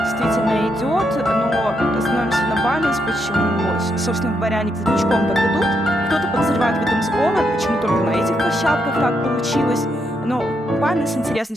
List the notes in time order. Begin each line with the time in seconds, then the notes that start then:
Already playing: D2 F3 A3 D4 D5 E5 F5 G5 A5 D6 E6 F6 G6
0.21 C#2 E3 A3 E4 E5 C#6 E6
0.47 A4 E5 A5
1.00 C#5 C#6
1.26 E5 C#6 E6
1.52 G5 G6
1.78 D2 F3 A3 D4 F5 D6 F6
2.05 G5 G6
2.32 A5 F6 A6
2.57 G5 G6
2.83 F5 D6 F6
3.08 G5 G6
3.34 F2 F3 A3 D4 F5 D6 F6
3.59 A4 F5 A5
4.86 G2 E3 A#3 D4 E5 A#5 E6
5.11 G5 G6
5.36 A5 A6
5.62 G5 G6
5.86 F5 F6
6.11 G5 G6
6.36 G#2 E3 B3 D4 E5 B5 E6
6.61 G#5 G#6
6.87 A5 A6
7.12 G#4 G#5
7.37 B4 G#5 B5
7.63 D5 D6
7.88 A2 E3 A#3 G4 C#5 A#5 C#6
8.14 E5 E6
8.40 G5 E6 G6
8.66 F5 F6
8.95 A#2 D3 A#3 F4 E5 E6
9.24 D5 D6
9.53 A2 D3 D4 F4 A4 F5 A5
10.40 A4
10.68 A2 E3 C#4 E4 C#5
10.96 E5
11.24 D2 F3 A3 D4 D5